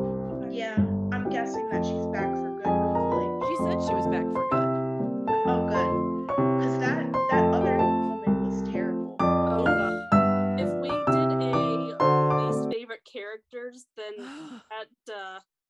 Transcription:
Already playing: C2 C3 G4 C5
0.31 G3 C4 E4
0.77 G1 G2
1.25 G3 C4 E4 G4 G5
1.54 A4 A5
1.72 F2 A3
2.18 F3 C4 F4 G4 G5
2.65 F2 G#3 G#4 G#5
2.95 A#4 A#5
3.12 F3 B3 D4 B4 B5
3.41 C5 C6
3.59 F2 A3
3.87 A4 A5
4.05 F3 A3 C4
4.35 C5 C6
4.52 C3 E4 E5 E6
4.99 G3 A#3 C4
5.27 A4 A5
5.45 F2 A3
5.74 C5 C6
5.91 F3 A3 C4
6.29 C#5 C#6
6.38 C3 E4
6.85 E3 A#3 C4
7.14 C5 C6
7.31 F2 A3 A4 A5
7.61 G4 G5
7.79 F3 A3 C4 A4 A5
8.27 C2
8.74 F3 A3 C4
9.19 F2 D5 D6
9.66 F3 A3 D4 F5 F6
10.12 G2 B3 E5 E6
10.60 F3 B3 D4
10.89 D5 D6
11.07 C3 E4 E5 E6
11.53 E3 C4 E4 D5 D6
12.00 D3 F#4 C5 C6
12.30 D5 D6
12.49 A3 C4 F#4

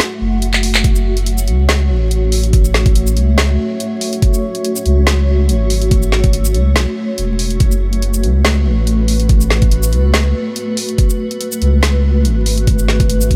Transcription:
Already playing: A3 F#4 F#5
0.21 F#1
0.42 closed hi-hat
0.53 clap
0.63 open hi-hat
0.75 clap, closed hi-hat
0.84 F#1 C#5, kick, closed hi-hat
0.96 shaker
1.17 closed hi-hat
1.26 closed hi-hat
1.38 shaker
1.48 C#2, closed hi-hat
1.69 snare, closed hi-hat
1.90 A1
2.11 closed hi-hat
2.32 open hi-hat
2.43 closed hi-hat
2.53 kick, closed hi-hat
2.65 shaker
2.74 snare
2.86 kick, closed hi-hat
2.95 closed hi-hat
3.07 shaker
3.17 C#2, closed hi-hat
3.38 snare, closed hi-hat
3.80 closed hi-hat
4.01 open hi-hat
4.13 closed hi-hat
4.22 kick, closed hi-hat
4.34 shaker
4.55 closed hi-hat
4.65 closed hi-hat
4.76 shaker
4.86 C#2, closed hi-hat
5.07 snare, closed hi-hat
5.49 G#1, closed hi-hat
5.70 open hi-hat
5.81 closed hi-hat
5.91 kick, closed hi-hat
6.03 shaker
6.12 snare
6.24 kick, closed hi-hat
6.33 closed hi-hat
6.45 shaker
6.55 C#2, closed hi-hat
6.76 B1, snare, closed hi-hat
7.18 E1, closed hi-hat
7.39 open hi-hat
7.50 closed hi-hat
7.60 F#1 B4, kick, closed hi-hat
7.72 shaker
7.93 closed hi-hat
8.02 closed hi-hat
8.14 shaker
8.24 C#2, closed hi-hat
8.45 snare, closed hi-hat
8.66 A1
8.87 closed hi-hat
9.08 open hi-hat
9.20 closed hi-hat
9.29 kick, closed hi-hat
9.41 shaker
9.50 snare
9.62 kick, closed hi-hat
9.71 closed hi-hat
9.83 shaker
9.93 C#2, closed hi-hat
10.14 snare, closed hi-hat
10.56 closed hi-hat
10.77 open hi-hat
10.89 closed hi-hat
10.98 kick, closed hi-hat
11.10 shaker
11.31 closed hi-hat
11.41 closed hi-hat
11.52 shaker
11.62 C#2, closed hi-hat
11.83 snare, closed hi-hat
12.25 G#1, closed hi-hat
12.46 open hi-hat
12.58 closed hi-hat
12.67 kick, closed hi-hat
12.79 shaker
12.88 snare
13.00 kick, closed hi-hat
13.09 closed hi-hat
13.21 shaker
13.31 C#2, kick, closed hi-hat

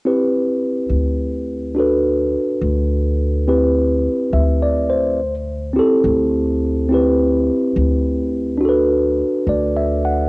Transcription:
0.05 C4 E4 G4 B4
0.89 D2
1.75 D4 F#4 A4
1.80 B4
2.61 D2
3.48 C4 E4 G4 B4
4.33 D2 E5
4.62 D5
4.90 C5
5.73 C4 E4 G4
5.79 A4
6.04 D2
6.89 C4 E4 G4
6.94 B4
7.76 D2
8.57 D4 F#4
8.65 A4 B4
9.47 D2 D5
9.76 E5
10.05 F#5

